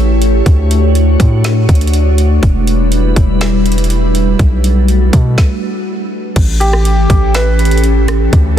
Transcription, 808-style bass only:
0.00 0.42 A1 loud
0.46 1.17 D2 loud
1.20 1.67 A2 loud
1.69 2.40 D2 loud
2.43 3.14 E1 loud
3.16 4.35 E1 loud
4.39 5.10 B1 loud
5.13 5.37 B2 loud
6.36 7.07 A1 loud
7.10 8.29 A1 loud
8.33 8.58 D2 loud

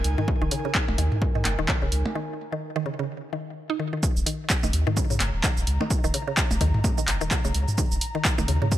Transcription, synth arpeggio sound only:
0.18 0.20 D#3 medium
0.42 0.44 D#3 loud
0.52 0.54 C#3 medium
0.65 0.69 C#3 medium
0.98 1.02 D#3 medium
1.35 1.37 D#3 medium
1.59 1.61 D#3 loud
1.69 1.71 C#3 medium
1.82 1.86 C#3 medium
2.15 2.19 D#3 medium
2.52 2.54 D#3 medium
2.76 2.78 D#3 loud
2.86 2.88 C#3 medium
2.99 3.04 C#3 medium
3.33 3.35 D#3 medium
3.70 3.73 D#4 medium
3.79 3.85 D#3 medium
3.93 3.95 D#3 medium
4.26 4.30 D#3 medium
4.63 4.65 D#3 medium
4.87 4.89 D#3 loud
4.97 4.99 C#3 medium
5.10 5.15 C#3 medium
5.44 5.48 D#3 medium
5.81 5.83 D#3 medium
6.04 6.06 D#3 loud
6.14 6.16 C#3 medium
6.27 6.32 C#3 medium
6.61 6.65 D#3 medium
6.98 7.00 D#3 medium
7.21 7.23 D#3 loud
7.31 7.33 C#3 medium
7.45 7.49 C#3 medium
7.78 7.82 D#3 medium
8.15 8.17 D#3 medium
8.38 8.40 D#3 loud
8.48 8.51 C#3 medium
8.62 8.66 C#3 medium

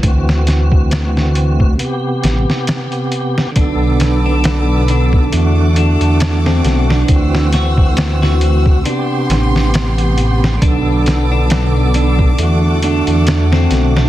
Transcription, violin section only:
3.56 5.31 B4 medium
3.56 5.31 A5 medium
3.56 5.31 D6 medium
5.33 7.07 A4 medium
5.33 8.82 F#5 medium
5.33 7.07 D6 medium
7.09 8.84 C5 medium
7.09 8.84 E6 medium
8.86 12.35 B3 medium
8.86 10.60 G5 medium
8.86 10.60 C6 medium
10.62 12.37 A5 medium
10.62 14.08 D6 medium
12.38 14.08 A4 medium
12.38 14.08 F#5 medium

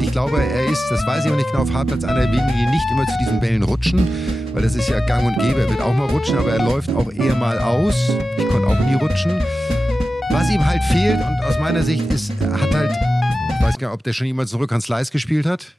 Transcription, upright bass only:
0.00 0.22 B1 medium
0.25 muted upright bass stroke soft
0.37 0.94 D2 medium
0.97 1.54 A2 medium
1.57 1.95 C#2 medium
1.98 2.07 E2 medium
2.08 2.17 G#2 medium
2.18 2.63 G#1 medium
2.67 muted upright bass stroke soft
2.78 3.15 F#1 medium
3.18 3.28 C#2 medium
3.28 3.37 F#2 medium
3.38 3.95 B1 medium
3.97 4.27 D#2 medium
4.27 4.57 C#2 medium
4.58 4.87 B1 medium
4.88 5.17 A#1 medium
5.18 5.47 A1 medium
5.49 5.78 B1 medium
5.78 6.08 C#2 medium
6.09 6.38 D#2 medium
6.38 6.56 D2 medium
6.57 muted upright bass stroke soft
6.68 6.98 E2 medium
6.99 7.28 G#2 medium
7.29 7.58 A2 medium
7.59 7.68 A#2 medium
7.68 7.77 G#2 medium
7.78 7.88 E2 medium
7.89 8.18 B2 medium
8.19 8.48 A2 medium
8.49 8.79 G2 medium
8.80 9.09 G#2 medium
9.09 9.39 F#2 medium
9.39 9.69 D#2 medium
9.70 9.99 A#1 medium
10.00 10.29 C#2 medium
10.30 10.59 B1 medium
10.60 10.89 C2 medium
10.90 11.19 G1 loud
11.20 11.49 B1 medium
11.50 11.79 D#2 medium
11.80 12.10 A#2 medium
12.10 12.39 G#2 medium
12.40 12.69 F#2 medium
12.71 13.00 A2 medium
13.00 13.29 B2 medium
13.29 13.40 F#2 medium
13.40 13.50 D#2 medium
13.50 13.59 B1 medium
13.60 13.75 E1 medium

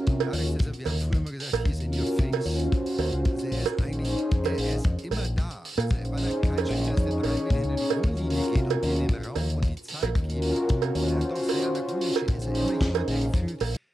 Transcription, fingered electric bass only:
0.07 0.28 C3 medium
0.33 0.54 D#2 medium
0.60 0.71 A#1 medium
0.86 1.22 D#2 medium
1.53 1.63 A#1 medium
1.65 2.01 D#2 medium
2.19 2.40 C3 medium
2.45 2.66 D#2 medium
2.98 3.09 D#2 medium
3.12 3.22 C#2 medium
3.51 3.62 A#1 medium
3.78 4.14 A#1 medium
4.32 4.52 F2 medium
4.58 4.79 A#1 medium
4.85 4.95 F2 medium
5.11 5.46 A#1 medium
5.78 5.88 A#2 medium
5.90 6.26 A#1 medium
6.43 6.64 F2 medium
6.70 6.91 A#1 loud
6.97 7.18 F2 medium
7.23 7.34 A#1 medium
7.50 7.61 A#2 medium
7.64 7.74 C#2 medium
8.04 8.39 D#2 loud
8.55 8.77 C3 medium
8.83 9.04 D#2 medium
9.09 9.20 A#1 medium
9.36 9.71 D#2 medium
10.03 10.13 A#1 medium
10.15 10.51 D#2 medium
10.70 10.90 C3 medium
10.95 11.22 D#2 loud
12.28 12.64 A#1 medium
12.81 13.02 F2 medium
13.07 13.28 A#1 medium
13.34 13.45 F2 medium
13.61 13.77 A#1 medium

